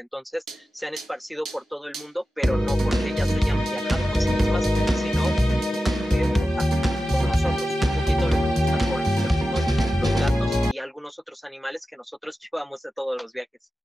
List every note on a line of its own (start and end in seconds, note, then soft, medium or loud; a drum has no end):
0.47 closed hi-hat soft
0.96 closed hi-hat medium
1.45 closed hi-hat soft
1.94 closed hi-hat medium
2.43 2.61 G#1 loud
2.43 2.58 F#3 medium
2.43 3.22 G#3 medium
2.43 2.55 B3 medium
2.43 3.22 D#4 medium
2.43 2.54 D#4 medium
2.43 6.32 D#4 medium
2.43 3.22 F#4 medium
2.43 3.23 A#4 medium
2.43 2.54 A#4 medium
2.43 3.23 B4 medium
2.43 6.32 D#5 medium
2.43 kick loud
2.43 closed hi-hat medium
2.55 muted clean electric guitar stroke medium
2.68 2.86 G#1 medium
2.68 muted clean electric guitar stroke soft
2.68 closed hi-hat medium
2.79 2.91 F#3 soft
2.79 2.91 B3 soft
2.79 2.92 D#4 medium
2.79 2.91 A#4 medium
2.79 closed hi-hat soft
2.92 3.07 F#3 medium
2.92 3.05 B3 medium
2.92 3.04 D#4 medium
2.92 3.04 A#4 medium
2.92 kick loud
2.92 snare medium
2.92 clap medium
3.05 muted clean electric guitar stroke soft
3.16 3.35 F#1 medium
3.16 muted clean electric guitar stroke soft
3.16 open hi-hat medium
3.28 3.40 F#3 soft
3.28 3.41 B3 soft
3.28 3.41 D#4 soft
3.28 3.41 A#4 medium
3.28 closed hi-hat soft
3.42 3.59 G#1 medium
3.42 kick loud
3.42 closed hi-hat medium
3.54 3.65 F#3 soft
3.54 3.65 B3 medium
3.54 3.65 D#4 medium
3.54 3.66 A#4 medium
3.66 muted clean electric guitar stroke soft
3.66 closed hi-hat medium
3.78 muted clean electric guitar stroke soft
3.78 closed hi-hat soft
3.90 4.08 F#1 medium
3.90 4.05 F#3 medium
3.90 4.03 B3 medium
3.90 4.02 D#4 medium
3.90 4.02 A#4 medium
3.90 kick medium
3.90 snare loud
3.90 clap medium
4.03 muted clean electric guitar stroke soft
4.14 4.32 F#1 medium
4.14 4.34 G#3 medium
4.14 4.35 D#4 medium
4.14 4.35 F#4 medium
4.14 4.35 A#4 medium
4.14 4.35 B4 medium
4.14 muted clean electric guitar stroke soft
4.14 kick medium
4.14 closed hi-hat medium
4.27 4.38 F#3 soft
4.27 4.39 B3 medium
4.27 4.39 D#4 medium
4.27 4.39 A#4 medium
4.27 closed hi-hat soft
4.38 4.57 G#1 loud
4.38 4.54 F#3 medium
4.38 5.18 G#3 medium
4.38 4.52 B3 medium
4.38 5.18 D#4 medium
4.38 4.51 D#4 medium
4.38 5.18 F#4 medium
4.38 5.18 A#4 medium
4.38 4.51 A#4 medium
4.38 5.19 B4 medium
4.38 kick loud
4.38 closed hi-hat medium
4.52 muted clean electric guitar stroke soft
4.64 4.82 G#1 medium
4.64 muted clean electric guitar stroke soft
4.64 closed hi-hat medium
4.75 4.87 F#3 soft
4.75 4.88 B3 soft
4.75 4.88 D#4 medium
4.75 4.88 A#4 medium
4.75 closed hi-hat soft
4.88 5.03 F#3 medium
4.88 5.00 B3 medium
4.88 5.00 D#4 medium
4.88 4.99 A#4 medium
4.88 kick loud
4.88 snare medium
4.88 clap medium
5.01 muted clean electric guitar stroke soft
5.13 5.30 D#2 medium
5.13 muted clean electric guitar stroke soft
5.13 open hi-hat medium
5.24 5.36 F#3 soft
5.24 5.37 B3 soft
5.24 5.37 D#4 medium
5.24 5.37 A#4 medium
5.24 snare soft
5.24 closed hi-hat soft
5.38 5.55 B1 medium
5.38 kick loud
5.38 closed hi-hat medium
5.49 5.61 F#3 soft
5.49 5.61 B3 medium
5.49 5.61 D#4 medium
5.49 5.62 A#4 medium
5.49 closed hi-hat soft
5.62 muted clean electric guitar stroke soft
5.62 closed hi-hat medium
5.74 muted clean electric guitar stroke soft
5.74 closed hi-hat soft
5.86 6.01 F#3 medium
5.86 5.98 B3 medium
5.86 5.98 D#4 medium
5.86 5.97 A#4 medium
5.86 kick loud
5.86 snare loud
5.86 clap medium
5.98 muted clean electric guitar stroke soft
6.10 6.28 C#2 medium
6.10 6.30 G#3 medium
6.10 6.31 D#4 medium
6.10 6.31 F#4 medium
6.10 6.31 A#4 medium
6.10 6.31 B4 medium
6.10 muted clean electric guitar stroke soft
6.10 kick medium
6.10 closed hi-hat medium
6.22 6.34 F#3 medium
6.22 6.35 B3 medium
6.22 6.35 D#4 medium
6.22 6.34 A#4 medium
6.22 closed hi-hat soft
6.35 6.53 D#2 medium
6.35 7.14 D#3 medium
6.35 6.50 G3 medium
6.35 7.14 A#3 medium
6.35 6.47 C#4 medium
6.35 7.14 F4 medium
6.35 6.46 F4 medium
6.35 7.15 G4 medium
6.35 10.24 G4 medium
6.35 6.46 A#4 medium
6.35 6.42 B4 medium
6.35 10.24 G5 medium
6.35 kick loud
6.35 closed hi-hat medium
6.42 7.18 C#5 medium
6.47 muted clean electric guitar stroke soft
6.59 6.78 D#2 medium
6.59 muted clean electric guitar stroke soft
6.59 closed hi-hat medium
6.71 6.82 G3 medium
6.71 6.83 C#4 medium
6.71 6.83 F4 medium
6.71 6.83 A#4 medium
6.71 closed hi-hat soft
6.83 6.99 G3 medium
6.83 6.96 C#4 medium
6.83 6.95 F4 medium
6.83 6.95 A#4 medium
6.83 kick loud
6.83 snare loud
6.83 clap medium
6.96 muted clean electric guitar stroke soft
6.96 closed hi-hat soft
7.08 7.27 C#2 medium
7.08 muted clean electric guitar stroke soft
7.08 open hi-hat medium
7.20 7.31 G3 soft
7.20 7.31 C#4 soft
7.20 7.32 F4 medium
7.20 7.32 A#4 medium
7.20 closed hi-hat soft
7.34 7.51 D#2 medium
7.34 kick loud
7.34 closed hi-hat medium
7.45 7.56 G3 soft
7.45 7.56 C#4 soft
7.45 7.57 F4 medium
7.45 7.57 A#4 medium
7.58 closed hi-hat medium
7.70 muted clean electric guitar stroke soft
7.70 closed hi-hat soft
7.81 8.00 C#2 loud
7.81 7.97 G3 medium
7.81 7.94 C#4 medium
7.81 7.94 F4 medium
7.81 7.93 A#4 medium
7.81 kick medium
7.81 snare loud
7.81 clap medium
7.94 muted clean electric guitar stroke soft
8.06 8.32 C#2 medium
8.06 8.26 D#3 medium
8.06 8.27 A#3 medium
8.06 8.27 F4 medium
8.06 8.27 G4 medium
8.06 8.27 C#5 medium
8.06 muted clean electric guitar stroke soft
8.06 kick medium
8.06 closed hi-hat medium
8.18 8.29 G3 medium
8.18 8.30 C#4 medium
8.18 8.30 F4 medium
8.18 8.30 A#4 medium
8.18 closed hi-hat soft
8.30 8.49 D#2 loud
8.30 9.10 D#3 medium
8.30 8.46 G3 medium
8.30 9.10 A#3 medium
8.30 8.43 C#4 medium
8.30 8.43 F4 medium
8.30 9.10 F4 medium
8.30 9.11 G4 medium
8.30 8.42 A#4 medium
8.30 9.11 C#5 medium
8.30 kick loud
8.30 closed hi-hat medium
8.43 muted clean electric guitar stroke medium
8.55 8.74 D#2 medium
8.55 muted clean electric guitar stroke soft
8.55 closed hi-hat medium
8.67 8.79 G3 soft
8.67 8.80 C#4 medium
8.67 8.80 F4 medium
8.67 8.80 A#4 medium
8.67 closed hi-hat soft
8.80 8.95 G3 medium
8.80 8.92 C#4 medium
8.80 8.92 F4 medium
8.80 8.91 A#4 medium
8.80 kick loud
8.80 snare medium
8.80 clap medium
8.92 muted clean electric guitar stroke soft
9.05 9.23 G2 medium
9.05 muted clean electric guitar stroke soft
9.05 open hi-hat medium
9.16 9.28 G3 soft
9.16 9.28 C#4 soft
9.16 9.29 F4 medium
9.16 9.29 A#4 medium
9.16 snare soft
9.16 closed hi-hat soft
9.30 9.39 D#2 medium
9.30 kick loud
9.30 snare medium
9.41 9.53 G3 medium
9.41 9.53 C#4 medium
9.41 9.53 F4 medium
9.41 9.54 A#4 medium
9.54 9.64 D#2 medium
9.54 snare medium
9.66 9.76 C#2 medium
9.66 muted clean electric guitar stroke soft
9.66 snare medium
9.78 9.98 G3 medium
9.78 9.90 C#4 medium
9.78 9.90 F4 medium
9.78 9.89 A#4 medium
9.78 kick loud
9.78 snare medium
9.90 10.00 F1 medium
9.90 muted clean electric guitar stroke soft
10.02 10.16 G1 medium
10.02 10.22 D#3 medium
10.02 10.23 A#3 medium
10.02 10.23 F4 medium
10.02 10.23 G4 medium
10.02 10.23 C#5 medium
10.02 muted clean electric guitar stroke soft
10.02 snare medium
10.15 10.25 G#1 medium
10.15 10.27 G3 medium
10.15 10.27 C#4 medium
10.15 10.27 F4 medium
10.15 10.27 A#4 medium
10.15 snare medium
10.27 10.45 A#1 loud
10.27 10.71 A#2 medium
10.27 10.71 G#3 medium
10.27 10.42 G#3 medium
10.27 10.71 A#3 medium
10.27 10.71 C#4 medium
10.27 10.40 C#4 medium
10.27 10.71 F4 medium
10.27 10.39 F4 medium
10.27 10.71 G#4 medium
10.27 10.38 A#4 medium
10.27 10.71 C#5 medium
10.27 10.71 G#5 medium
10.27 kick loud
10.27 closed hi-hat medium
10.40 muted clean electric guitar stroke medium
10.52 10.70 A#1 medium
10.52 muted clean electric guitar stroke soft
10.52 closed hi-hat medium
10.63 10.71 G#3 soft
10.63 10.71 C#4 medium
10.63 10.71 F4 medium
10.63 10.71 A#4 medium
10.63 closed hi-hat soft